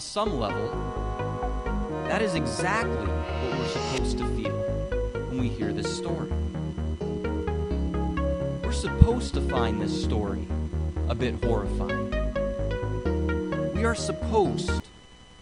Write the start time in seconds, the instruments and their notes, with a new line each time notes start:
0.26 analog synth bass G#1, harmonium G#3 B3 F#4, synth arpeggio sound G#3, analog polysynth G#4
0.49 analog synth bass G#1, synth arpeggio sound B3, analog polysynth A#4
0.73 analog synth bass G#1, synth arpeggio sound F#4
0.96 analog synth bass G#1, synth arpeggio sound G#4
1.19 analog synth bass G#1, analog polysynth B4, synth arpeggio sound B4
1.43 analog synth bass G#1, synth arpeggio sound F#5
1.66 analog synth bass G#1, synth arpeggio sound G#3, analog polysynth A#4
1.89 analog synth bass D#2, harmonium F#3 D#4 F4, synth arpeggio sound D#4
2.05 analog polysynth D#5
2.12 synth arpeggio sound F#3, analog polysynth C#5
2.36 analog synth bass D#2, synth arpeggio sound D#4
2.59 analog synth bass D#2, synth arpeggio sound F4, analog polysynth B4
2.75 analog polysynth B4
2.82 analog synth bass D#2, synth arpeggio sound F#4, analog polysynth A#4
3.05 analog synth bass D#2, synth arpeggio sound D#5, reverse cymbal
3.29 analog synth bass D#2, synth arpeggio sound F5
3.52 analog synth bass D#2, synth arpeggio sound F#3, analog polysynth A#4
3.75 analog synth bass D#2, synth arpeggio sound D#4, analog polysynth G#4
3.98 analog synth bass G#1, fm electric piano G#3 B3 F#4
4.22 analog synth bass G#1, analog polysynth G#4
4.45 analog synth bass G#1, analog polysynth C#5
4.68 analog synth bass G#1
4.91 analog synth bass G#1, analog polysynth B4
5.15 analog synth bass G#1, analog polysynth A#4
5.38 analog synth bass G#1
5.61 analog synth bass D#2, fm electric piano F#3 D#4 F4
5.85 analog polysynth A#4
6.08 analog synth bass D#2
6.31 analog synth bass D#2
6.54 analog synth bass D#2
6.78 analog synth bass D#2
7.01 analog synth bass D#2, fm electric piano F#3 D#4 G#4
7.24 analog synth bass D#2, analog polysynth A#4
7.47 analog synth bass D#2, analog polysynth G#4
7.71 analog synth bass C#2, fm electric piano F3 C#4 D#4
7.94 analog synth bass C#2, analog polysynth G#4
8.17 analog synth bass C#2, analog polysynth C#5
8.40 analog synth bass C#2
8.63 analog synth bass C#2, analog polysynth B4
8.87 analog synth bass C#2, analog polysynth A#4
9.10 analog synth bass C#2
9.33 analog synth bass C#2, fm electric piano F3 C#4 F4
9.49 analog polysynth B4
9.56 analog synth bass D#2, fm electric piano F#3 D#4 F4, analog polysynth A#4
9.80 analog synth bass D#2
10.03 analog synth bass D#2
10.26 analog synth bass D#2
10.50 analog synth bass D#2
10.73 analog synth bass D#2
10.96 analog synth bass D#2
11.19 analog synth bass D#2
11.42 analog synth bass G#1, fm electric piano G#3 B3 F#4, analog polysynth B4
11.66 analog synth bass G#1
11.89 analog synth bass G#1, analog polysynth C#5
12.12 analog synth bass G#1, analog polysynth D#5
12.36 analog synth bass G#1, analog polysynth C#5
12.59 analog synth bass G#1
12.71 analog polysynth B4
12.82 analog synth bass G#1
13.05 analog synth bass D#2, fm electric piano F#3 D#4 F4, analog polysynth A#4
13.29 analog polysynth A#4
13.52 analog synth bass D#2, analog polysynth C#5
13.75 analog synth bass D#2, analog polysynth D#5
13.98 analog synth bass D#2
14.22 analog synth bass D#2
14.45 analog synth bass D#2, fm electric piano F#3 D#4 F4
14.68 analog synth bass D#2, analog polysynth A#4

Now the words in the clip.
some level, that is exactly what we're supposed to feel when we hear this story. We're supposed to find this story a bit horrifying. we are supposed